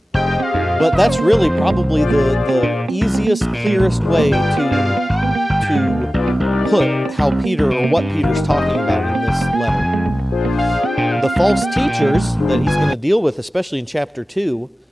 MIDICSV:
0, 0, Header, 1, 6, 480
1, 0, Start_track
1, 0, Tempo, 521739
1, 129, Time_signature, 4, 2, 24, 8
1, 11899, End_track
2, 0, Start_track
2, 0, Title_t, "Analog synth lead"
2, 0, Program_c, 0, 81
2, 139, Note_on_c, 0, 79, 127
2, 385, Note_on_c, 0, 77, 106
2, 398, Note_off_c, 0, 79, 0
2, 868, Note_on_c, 0, 75, 107
2, 882, Note_off_c, 0, 77, 0
2, 997, Note_on_c, 0, 72, 88
2, 1011, Note_off_c, 0, 75, 0
2, 1820, Note_off_c, 0, 72, 0
2, 3977, Note_on_c, 0, 79, 127
2, 4216, Note_on_c, 0, 77, 100
2, 4229, Note_off_c, 0, 79, 0
2, 4337, Note_off_c, 0, 77, 0
2, 4343, Note_on_c, 0, 77, 102
2, 4668, Note_off_c, 0, 77, 0
2, 4696, Note_on_c, 0, 79, 119
2, 5340, Note_off_c, 0, 79, 0
2, 5340, Note_on_c, 0, 77, 119
2, 5616, Note_off_c, 0, 77, 0
2, 7823, Note_on_c, 0, 75, 92
2, 8062, Note_on_c, 0, 77, 79
2, 8076, Note_off_c, 0, 75, 0
2, 8238, Note_on_c, 0, 78, 65
2, 8252, Note_off_c, 0, 77, 0
2, 8299, Note_on_c, 0, 79, 97
2, 8313, Note_off_c, 0, 78, 0
2, 8778, Note_on_c, 0, 80, 106
2, 8792, Note_off_c, 0, 79, 0
2, 9254, Note_off_c, 0, 80, 0
2, 9736, Note_on_c, 0, 77, 117
2, 9982, Note_on_c, 0, 79, 97
2, 9995, Note_off_c, 0, 77, 0
2, 10223, Note_on_c, 0, 77, 108
2, 10237, Note_off_c, 0, 79, 0
2, 10703, Note_on_c, 0, 79, 110
2, 10717, Note_off_c, 0, 77, 0
2, 11176, Note_off_c, 0, 79, 0
2, 11655, Note_on_c, 0, 80, 116
2, 11899, Note_off_c, 0, 80, 0
2, 11899, End_track
3, 0, Start_track
3, 0, Title_t, "Analog polysynth"
3, 0, Program_c, 1, 90
3, 123, Note_on_c, 1, 67, 74
3, 126, Note_on_c, 1, 68, 64
3, 129, Note_on_c, 1, 72, 68
3, 132, Note_on_c, 1, 75, 90
3, 732, Note_off_c, 1, 67, 0
3, 733, Note_off_c, 1, 68, 0
3, 734, Note_off_c, 1, 72, 0
3, 736, Note_off_c, 1, 75, 0
3, 1803, Note_on_c, 1, 65, 94
3, 1807, Note_on_c, 1, 68, 83
3, 1809, Note_on_c, 1, 72, 88
3, 1811, Note_on_c, 1, 74, 107
3, 2577, Note_off_c, 1, 65, 0
3, 2579, Note_off_c, 1, 68, 0
3, 2580, Note_off_c, 1, 72, 0
3, 2581, Note_off_c, 1, 74, 0
3, 3722, Note_on_c, 1, 65, 91
3, 3723, Note_on_c, 1, 68, 85
3, 3728, Note_on_c, 1, 72, 81
3, 3729, Note_on_c, 1, 74, 91
3, 3880, Note_off_c, 1, 65, 0
3, 3881, Note_off_c, 1, 68, 0
3, 3884, Note_off_c, 1, 72, 0
3, 3884, Note_off_c, 1, 74, 0
3, 3961, Note_on_c, 1, 65, 73
3, 3964, Note_on_c, 1, 68, 68
3, 3965, Note_on_c, 1, 71, 67
3, 3968, Note_on_c, 1, 74, 83
3, 4570, Note_off_c, 1, 65, 0
3, 4572, Note_off_c, 1, 68, 0
3, 4572, Note_off_c, 1, 71, 0
3, 4574, Note_off_c, 1, 74, 0
3, 5642, Note_on_c, 1, 65, 88
3, 5645, Note_on_c, 1, 68, 78
3, 5649, Note_on_c, 1, 71, 83
3, 5649, Note_on_c, 1, 74, 101
3, 5801, Note_off_c, 1, 65, 0
3, 5802, Note_off_c, 1, 68, 0
3, 5804, Note_off_c, 1, 71, 0
3, 5804, Note_off_c, 1, 74, 0
3, 5882, Note_on_c, 1, 63, 90
3, 5884, Note_on_c, 1, 67, 78
3, 5888, Note_on_c, 1, 70, 78
3, 5890, Note_on_c, 1, 72, 78
3, 5947, Note_on_c, 1, 74, 100
3, 5950, Note_off_c, 1, 72, 0
3, 6491, Note_off_c, 1, 63, 0
3, 6492, Note_off_c, 1, 67, 0
3, 6494, Note_off_c, 1, 70, 0
3, 6524, Note_off_c, 1, 74, 0
3, 7563, Note_on_c, 1, 63, 94
3, 7566, Note_on_c, 1, 67, 88
3, 7568, Note_on_c, 1, 70, 86
3, 7570, Note_on_c, 1, 77, 99
3, 7721, Note_off_c, 1, 63, 0
3, 7722, Note_off_c, 1, 67, 0
3, 7723, Note_off_c, 1, 70, 0
3, 7725, Note_off_c, 1, 77, 0
3, 7804, Note_on_c, 1, 63, 67
3, 7806, Note_on_c, 1, 67, 73
3, 7808, Note_on_c, 1, 68, 68
3, 7812, Note_on_c, 1, 72, 80
3, 8412, Note_off_c, 1, 63, 0
3, 8413, Note_off_c, 1, 67, 0
3, 8414, Note_off_c, 1, 68, 0
3, 8416, Note_off_c, 1, 72, 0
3, 9485, Note_on_c, 1, 62, 87
3, 9489, Note_on_c, 1, 65, 91
3, 9491, Note_on_c, 1, 68, 96
3, 9493, Note_on_c, 1, 72, 104
3, 10258, Note_off_c, 1, 62, 0
3, 10260, Note_off_c, 1, 65, 0
3, 10261, Note_off_c, 1, 68, 0
3, 10262, Note_off_c, 1, 72, 0
3, 11404, Note_on_c, 1, 62, 93
3, 11406, Note_on_c, 1, 65, 76
3, 11409, Note_on_c, 1, 68, 85
3, 11411, Note_on_c, 1, 72, 101
3, 11561, Note_off_c, 1, 62, 0
3, 11563, Note_off_c, 1, 65, 0
3, 11564, Note_off_c, 1, 68, 0
3, 11565, Note_off_c, 1, 72, 0
3, 11646, Note_on_c, 1, 62, 78
3, 11648, Note_on_c, 1, 65, 72
3, 11650, Note_on_c, 1, 68, 67
3, 11653, Note_on_c, 1, 71, 79
3, 11899, Note_off_c, 1, 62, 0
3, 11899, Note_off_c, 1, 65, 0
3, 11899, Note_off_c, 1, 68, 0
3, 11899, Note_off_c, 1, 71, 0
3, 11899, End_track
4, 0, Start_track
4, 0, Title_t, "Clean electric guitar"
4, 0, Program_c, 2, 27
4, 368, Note_on_c, 2, 60, 86
4, 458, Note_off_c, 2, 60, 0
4, 497, Note_on_c, 2, 63, 74
4, 576, Note_off_c, 2, 63, 0
4, 736, Note_on_c, 2, 60, 83
4, 816, Note_off_c, 2, 60, 0
4, 977, Note_on_c, 2, 60, 86
4, 1057, Note_off_c, 2, 60, 0
4, 1089, Note_on_c, 2, 58, 90
4, 1179, Note_off_c, 2, 58, 0
4, 1456, Note_on_c, 2, 56, 85
4, 1536, Note_off_c, 2, 56, 0
4, 1568, Note_on_c, 2, 56, 80
4, 1658, Note_off_c, 2, 56, 0
4, 1934, Note_on_c, 2, 58, 80
4, 2015, Note_off_c, 2, 58, 0
4, 2288, Note_on_c, 2, 60, 87
4, 2378, Note_off_c, 2, 60, 0
4, 2416, Note_on_c, 2, 62, 77
4, 2496, Note_off_c, 2, 62, 0
4, 2653, Note_on_c, 2, 60, 85
4, 2734, Note_off_c, 2, 60, 0
4, 2895, Note_on_c, 2, 60, 75
4, 2975, Note_off_c, 2, 60, 0
4, 3007, Note_on_c, 2, 58, 91
4, 3098, Note_off_c, 2, 58, 0
4, 3373, Note_on_c, 2, 56, 83
4, 3454, Note_off_c, 2, 56, 0
4, 3485, Note_on_c, 2, 56, 69
4, 3576, Note_off_c, 2, 56, 0
4, 3851, Note_on_c, 2, 58, 85
4, 3933, Note_off_c, 2, 58, 0
4, 4203, Note_on_c, 2, 59, 81
4, 4295, Note_off_c, 2, 59, 0
4, 4331, Note_on_c, 2, 62, 81
4, 4413, Note_off_c, 2, 62, 0
4, 4572, Note_on_c, 2, 59, 82
4, 4653, Note_off_c, 2, 59, 0
4, 4810, Note_on_c, 2, 59, 75
4, 4892, Note_off_c, 2, 59, 0
4, 4924, Note_on_c, 2, 58, 89
4, 5015, Note_off_c, 2, 58, 0
4, 5294, Note_on_c, 2, 56, 80
4, 5375, Note_off_c, 2, 56, 0
4, 5408, Note_on_c, 2, 56, 69
4, 5498, Note_off_c, 2, 56, 0
4, 5776, Note_on_c, 2, 59, 72
4, 5856, Note_off_c, 2, 59, 0
4, 6123, Note_on_c, 2, 60, 82
4, 6215, Note_off_c, 2, 60, 0
4, 6252, Note_on_c, 2, 63, 71
4, 6333, Note_off_c, 2, 63, 0
4, 6490, Note_on_c, 2, 60, 79
4, 6572, Note_off_c, 2, 60, 0
4, 6734, Note_on_c, 2, 60, 75
4, 6814, Note_off_c, 2, 60, 0
4, 6845, Note_on_c, 2, 58, 89
4, 6937, Note_off_c, 2, 58, 0
4, 7210, Note_on_c, 2, 58, 92
4, 7292, Note_off_c, 2, 58, 0
4, 7326, Note_on_c, 2, 60, 78
4, 7417, Note_off_c, 2, 60, 0
4, 7697, Note_on_c, 2, 63, 81
4, 7776, Note_off_c, 2, 63, 0
4, 8050, Note_on_c, 2, 60, 89
4, 8140, Note_off_c, 2, 60, 0
4, 8178, Note_on_c, 2, 63, 85
4, 8257, Note_off_c, 2, 63, 0
4, 8418, Note_on_c, 2, 60, 89
4, 8497, Note_off_c, 2, 60, 0
4, 8660, Note_on_c, 2, 60, 81
4, 8738, Note_off_c, 2, 60, 0
4, 8769, Note_on_c, 2, 58, 87
4, 8859, Note_off_c, 2, 58, 0
4, 9140, Note_on_c, 2, 56, 82
4, 9219, Note_off_c, 2, 56, 0
4, 9253, Note_on_c, 2, 56, 75
4, 9341, Note_off_c, 2, 56, 0
4, 9615, Note_on_c, 2, 58, 79
4, 9695, Note_off_c, 2, 58, 0
4, 9967, Note_on_c, 2, 60, 88
4, 10058, Note_off_c, 2, 60, 0
4, 10093, Note_on_c, 2, 62, 73
4, 10174, Note_off_c, 2, 62, 0
4, 10336, Note_on_c, 2, 60, 86
4, 10416, Note_off_c, 2, 60, 0
4, 10577, Note_on_c, 2, 60, 77
4, 10657, Note_off_c, 2, 60, 0
4, 10689, Note_on_c, 2, 58, 94
4, 10779, Note_off_c, 2, 58, 0
4, 11058, Note_on_c, 2, 56, 85
4, 11137, Note_off_c, 2, 56, 0
4, 11169, Note_on_c, 2, 56, 74
4, 11259, Note_off_c, 2, 56, 0
4, 11535, Note_on_c, 2, 58, 83
4, 11615, Note_off_c, 2, 58, 0
4, 11899, End_track
5, 0, Start_track
5, 0, Title_t, "Slap bass"
5, 0, Program_c, 3, 36
5, 130, Note_on_c, 3, 29, 108
5, 330, Note_off_c, 3, 29, 0
5, 499, Note_on_c, 3, 41, 82
5, 699, Note_off_c, 3, 41, 0
5, 853, Note_on_c, 3, 29, 83
5, 1052, Note_off_c, 3, 29, 0
5, 1217, Note_on_c, 3, 29, 93
5, 1330, Note_on_c, 3, 41, 99
5, 1343, Note_off_c, 3, 29, 0
5, 1569, Note_on_c, 3, 36, 88
5, 1583, Note_off_c, 3, 41, 0
5, 1810, Note_off_c, 3, 36, 0
5, 1810, Note_on_c, 3, 34, 82
5, 2211, Note_off_c, 3, 34, 0
5, 2417, Note_on_c, 3, 46, 87
5, 2617, Note_off_c, 3, 46, 0
5, 2770, Note_on_c, 3, 36, 97
5, 2971, Note_off_c, 3, 36, 0
5, 3136, Note_on_c, 3, 34, 95
5, 3231, Note_off_c, 3, 34, 0
5, 3249, Note_on_c, 3, 46, 100
5, 3450, Note_off_c, 3, 46, 0
5, 3491, Note_on_c, 3, 34, 88
5, 3728, Note_off_c, 3, 34, 0
5, 3728, Note_on_c, 3, 29, 80
5, 3930, Note_off_c, 3, 29, 0
5, 3967, Note_on_c, 3, 31, 105
5, 4169, Note_off_c, 3, 31, 0
5, 4335, Note_on_c, 3, 43, 86
5, 4537, Note_off_c, 3, 43, 0
5, 4687, Note_on_c, 3, 32, 89
5, 4889, Note_off_c, 3, 32, 0
5, 5056, Note_on_c, 3, 31, 93
5, 5150, Note_off_c, 3, 31, 0
5, 5168, Note_on_c, 3, 43, 95
5, 5407, Note_off_c, 3, 43, 0
5, 5407, Note_on_c, 3, 38, 91
5, 5609, Note_off_c, 3, 38, 0
5, 5650, Note_on_c, 3, 35, 90
5, 5851, Note_off_c, 3, 35, 0
5, 5890, Note_on_c, 3, 36, 98
5, 6091, Note_off_c, 3, 36, 0
5, 6259, Note_on_c, 3, 48, 83
5, 6459, Note_off_c, 3, 48, 0
5, 6611, Note_on_c, 3, 36, 92
5, 6811, Note_off_c, 3, 36, 0
5, 6978, Note_on_c, 3, 36, 91
5, 7072, Note_off_c, 3, 36, 0
5, 7090, Note_on_c, 3, 48, 104
5, 7291, Note_off_c, 3, 48, 0
5, 7331, Note_on_c, 3, 43, 76
5, 7531, Note_off_c, 3, 43, 0
5, 7571, Note_on_c, 3, 31, 82
5, 7772, Note_off_c, 3, 31, 0
5, 7813, Note_on_c, 3, 29, 112
5, 8012, Note_off_c, 3, 29, 0
5, 8179, Note_on_c, 3, 41, 87
5, 8379, Note_off_c, 3, 41, 0
5, 8531, Note_on_c, 3, 29, 91
5, 8731, Note_off_c, 3, 29, 0
5, 8899, Note_on_c, 3, 29, 93
5, 9012, Note_on_c, 3, 41, 97
5, 9026, Note_off_c, 3, 29, 0
5, 9252, Note_on_c, 3, 36, 78
5, 9265, Note_off_c, 3, 41, 0
5, 9492, Note_off_c, 3, 36, 0
5, 9492, Note_on_c, 3, 34, 81
5, 9893, Note_off_c, 3, 34, 0
5, 10096, Note_on_c, 3, 46, 89
5, 10297, Note_off_c, 3, 46, 0
5, 10450, Note_on_c, 3, 36, 100
5, 10651, Note_off_c, 3, 36, 0
5, 10817, Note_on_c, 3, 34, 95
5, 10911, Note_off_c, 3, 34, 0
5, 10931, Note_on_c, 3, 46, 83
5, 11132, Note_off_c, 3, 46, 0
5, 11171, Note_on_c, 3, 34, 80
5, 11408, Note_off_c, 3, 34, 0
5, 11408, Note_on_c, 3, 29, 79
5, 11610, Note_off_c, 3, 29, 0
5, 11650, Note_on_c, 3, 31, 112
5, 11850, Note_off_c, 3, 31, 0
5, 11899, End_track
6, 0, Start_track
6, 0, Title_t, "Muted clean electric guitar strokes"
6, 255, Note_on_c, 9, 29, 42
6, 347, Note_off_c, 9, 29, 0
6, 850, Note_on_c, 9, 29, 42
6, 942, Note_off_c, 9, 29, 0
6, 1328, Note_on_c, 9, 29, 51
6, 1420, Note_off_c, 9, 29, 0
6, 1694, Note_on_c, 9, 29, 46
6, 1786, Note_off_c, 9, 29, 0
6, 2175, Note_on_c, 9, 29, 39
6, 2267, Note_off_c, 9, 29, 0
6, 2771, Note_on_c, 9, 29, 44
6, 2863, Note_off_c, 9, 29, 0
6, 3248, Note_on_c, 9, 29, 49
6, 3340, Note_off_c, 9, 29, 0
6, 3613, Note_on_c, 9, 29, 50
6, 3705, Note_off_c, 9, 29, 0
6, 4091, Note_on_c, 9, 29, 43
6, 4183, Note_off_c, 9, 29, 0
6, 4685, Note_on_c, 9, 29, 44
6, 4777, Note_off_c, 9, 29, 0
6, 5166, Note_on_c, 9, 29, 47
6, 5258, Note_off_c, 9, 29, 0
6, 5535, Note_on_c, 9, 29, 50
6, 5627, Note_off_c, 9, 29, 0
6, 6011, Note_on_c, 9, 29, 42
6, 6103, Note_off_c, 9, 29, 0
6, 6604, Note_on_c, 9, 29, 42
6, 6696, Note_off_c, 9, 29, 0
6, 7086, Note_on_c, 9, 29, 46
6, 7178, Note_off_c, 9, 29, 0
6, 7453, Note_on_c, 9, 29, 44
6, 7545, Note_off_c, 9, 29, 0
6, 7939, Note_on_c, 9, 29, 43
6, 8031, Note_off_c, 9, 29, 0
6, 8533, Note_on_c, 9, 29, 39
6, 8625, Note_off_c, 9, 29, 0
6, 9011, Note_on_c, 9, 29, 47
6, 9103, Note_off_c, 9, 29, 0
6, 9379, Note_on_c, 9, 29, 46
6, 9471, Note_off_c, 9, 29, 0
6, 9857, Note_on_c, 9, 29, 42
6, 9949, Note_off_c, 9, 29, 0
6, 10449, Note_on_c, 9, 29, 43
6, 10541, Note_off_c, 9, 29, 0
6, 10932, Note_on_c, 9, 29, 50
6, 11024, Note_off_c, 9, 29, 0
6, 11295, Note_on_c, 9, 29, 45
6, 11387, Note_off_c, 9, 29, 0
6, 11774, Note_on_c, 9, 29, 39
6, 11866, Note_off_c, 9, 29, 0
6, 11899, End_track
0, 0, End_of_file